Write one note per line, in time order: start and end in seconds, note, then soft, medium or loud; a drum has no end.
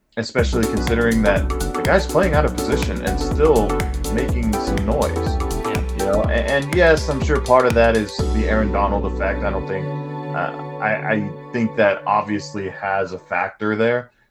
0.39 4.29 D4 medium
0.39 kick loud
0.39 shaker medium
0.53 0.59 B1 loud
0.53 0.58 A4 medium
0.53 closed hi-hat soft
0.53 shaker soft
0.63 0.75 B3 medium
0.63 0.75 C#4 medium
0.63 0.75 D4 medium
0.63 0.75 F#4 medium
0.63 0.75 A4 loud
0.63 open hi-hat loud
0.63 shaker medium
0.77 1.13 B1 medium
0.77 1.22 B3 medium
0.77 1.22 C#4 medium
0.77 1.22 D4 medium
0.77 1.22 F#4 medium
0.77 1.23 B4 medium
0.77 closed hi-hat medium
0.77 shaker soft
0.87 0.91 F#5 medium
0.87 finger snap loud
0.87 kick loud
0.87 shaker medium
1.00 8.19 B4 medium
1.00 closed hi-hat soft
1.00 shaker soft
1.11 1.55 F#1 medium
1.11 open hi-hat loud
1.11 shaker medium
1.25 1.47 B3 medium
1.25 1.47 C#4 medium
1.25 1.47 D4 medium
1.25 1.47 F#4 medium
1.25 1.31 A4 medium
1.25 1.47 A4 loud
1.25 closed hi-hat medium
1.25 shaker soft
1.35 8.19 C#5 medium
1.35 kick loud
1.35 shaker medium
1.50 1.71 B3 medium
1.50 1.71 C#4 medium
1.50 1.71 D4 medium
1.50 1.71 F#4 medium
1.50 1.71 A4 medium
1.50 closed hi-hat medium
1.50 high woodblock medium
1.50 shaker soft
1.60 1.70 F#1 loud
1.60 1.65 F#5 medium
1.60 open hi-hat loud
1.60 shaker medium
1.74 1.86 B3 medium
1.74 1.86 C#4 medium
1.74 1.86 D4 medium
1.74 1.86 F#4 medium
1.74 1.86 A4 loud
1.74 closed hi-hat medium
1.74 high woodblock medium
1.74 shaker soft
1.85 1.94 B1 medium
1.85 finger snap loud
1.85 kick loud
1.85 shaker soft
1.98 2.04 A4 medium
1.98 8.19 A5 medium
1.98 closed hi-hat medium
1.98 shaker soft
2.09 2.31 B3 medium
2.09 2.31 C#4 medium
2.09 2.31 D4 medium
2.09 2.31 F#4 medium
2.09 2.31 A4 medium
2.09 open hi-hat loud
2.09 shaker loud
2.23 2.38 B1 loud
2.23 closed hi-hat medium
2.23 shaker soft
2.33 2.38 F#5 medium
2.33 kick loud
2.33 shaker medium
2.48 2.54 B1 loud
2.48 closed hi-hat soft
2.48 shaker soft
2.58 2.70 B3 medium
2.58 2.70 C#4 medium
2.58 2.70 D4 medium
2.58 2.70 F#4 medium
2.58 2.70 A4 loud
2.58 open hi-hat loud
2.58 shaker loud
2.72 3.08 B1 medium
2.72 3.17 B3 medium
2.72 3.17 C#4 medium
2.72 3.18 D4 medium
2.72 3.18 F#4 medium
2.72 2.77 A4 medium
2.72 3.18 B4 loud
2.72 closed hi-hat medium
2.72 shaker soft
2.82 finger snap loud
2.82 kick loud
2.82 shaker medium
2.96 closed hi-hat soft
2.96 shaker soft
3.07 3.50 F#1 medium
3.07 3.11 F#5 medium
3.07 kick medium
3.07 open hi-hat loud
3.07 shaker loud
3.21 3.42 B3 medium
3.21 3.42 C#4 medium
3.21 3.42 D4 medium
3.21 3.42 F#4 medium
3.21 3.42 A4 loud
3.21 open hi-hat medium
3.21 shaker soft
3.31 kick loud
3.31 shaker medium
3.45 3.66 B3 medium
3.45 3.66 C#4 medium
3.45 3.66 D4 medium
3.45 3.66 F#4 medium
3.45 3.50 A4 medium
3.45 3.66 A4 medium
3.45 closed hi-hat medium
3.45 high woodblock medium
3.45 shaker soft
3.56 4.06 F#1 loud
3.56 open hi-hat loud
3.56 shaker medium
3.69 3.81 B3 loud
3.69 3.81 C#4 medium
3.69 3.81 D4 medium
3.69 3.82 F#4 medium
3.69 3.82 A4 loud
3.69 closed hi-hat medium
3.69 high woodblock medium
3.69 shaker soft
3.80 3.84 F#5 medium
3.80 finger snap loud
3.80 kick loud
3.80 shaker medium
3.94 closed hi-hat medium
3.94 shaker soft
4.04 4.35 A1 medium
4.04 4.26 B3 medium
4.04 4.26 C#4 medium
4.04 4.26 D4 medium
4.04 4.26 F#4 medium
4.04 4.26 A4 medium
4.04 open hi-hat loud
4.04 shaker loud
4.18 4.24 A4 medium
4.18 closed hi-hat medium
4.18 shaker soft
4.29 8.19 G4 medium
4.29 kick loud
4.29 shaker medium
4.43 4.49 A1 loud
4.43 closed hi-hat soft
4.43 shaker soft
4.53 4.65 B3 medium
4.53 4.65 C#4 medium
4.53 4.65 E4 medium
4.53 4.65 G4 medium
4.53 4.65 A4 loud
4.53 4.57 G5 medium
4.53 open hi-hat loud
4.53 shaker loud
4.67 5.04 A1 medium
4.67 5.12 B3 medium
4.67 5.13 C#4 medium
4.67 5.13 E4 medium
4.67 5.13 G4 medium
4.67 5.13 B4 loud
4.67 closed hi-hat medium
4.67 shaker soft
4.78 finger snap loud
4.78 kick loud
4.78 shaker medium
4.91 4.97 A4 medium
4.91 closed hi-hat soft
4.91 shaker soft
5.02 5.45 E2 loud
5.02 open hi-hat loud
5.02 shaker medium
5.16 5.37 B3 medium
5.16 5.37 C#4 medium
5.16 5.37 E4 medium
5.16 5.37 G4 medium
5.16 5.37 A4 medium
5.16 closed hi-hat medium
5.16 shaker soft
5.26 5.30 G5 medium
5.26 kick loud
5.26 shaker medium
5.40 5.61 B3 medium
5.40 5.61 C#4 medium
5.40 5.61 E4 medium
5.40 5.61 G4 medium
5.40 5.62 A4 medium
5.40 closed hi-hat medium
5.40 high woodblock medium
5.40 shaker soft
5.51 5.60 E1 loud
5.51 open hi-hat loud
5.51 shaker medium
5.64 5.76 B3 loud
5.64 5.77 C#4 medium
5.64 5.77 E4 medium
5.64 5.77 G4 medium
5.64 5.70 A4 medium
5.64 5.77 A4 loud
5.64 closed hi-hat medium
5.64 high woodblock medium
5.64 shaker soft
5.75 5.84 A1 medium
5.75 finger snap loud
5.75 kick loud
5.75 shaker medium
5.89 closed hi-hat soft
5.89 shaker soft
5.99 6.21 B3 medium
5.99 6.21 C#4 medium
5.99 6.21 E4 medium
5.99 6.22 G4 medium
5.99 6.22 A4 medium
5.99 6.04 G5 medium
5.99 open hi-hat loud
5.99 shaker medium
6.13 6.20 A1 loud
6.13 closed hi-hat medium
6.13 shaker soft
6.24 kick loud
6.38 closed hi-hat soft
6.48 open hi-hat loud
6.62 closed hi-hat medium
6.73 finger snap loud
6.73 kick loud
6.87 closed hi-hat soft
6.97 kick medium
6.97 open hi-hat loud
7.11 open hi-hat medium
7.22 kick loud
7.36 closed hi-hat medium
7.36 high woodblock medium
7.46 open hi-hat loud
7.60 closed hi-hat medium
7.60 high woodblock medium
7.70 finger snap loud
7.70 kick loud
7.84 closed hi-hat medium
7.95 open hi-hat loud
8.09 closed hi-hat medium
8.18 9.62 B1 loud
8.18 11.88 D3 medium
8.18 11.87 B3 medium
8.18 11.87 C#4 medium
8.18 11.88 D4 medium
8.18 11.88 F#4 medium
8.18 8.42 A4 loud
8.18 11.89 A4 loud
8.18 kick loud
8.18 crash medium
8.27 11.96 B4 medium
8.35 12.04 C#5 medium
8.41 12.10 A5 medium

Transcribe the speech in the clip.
especially considering that the guy's playing out of position and still making some noise. Yeah. You know, and, and, yes, I'm sure part of that is the Aaron Donald effect. I don't think, uh, I, I think that obviously has a factor there.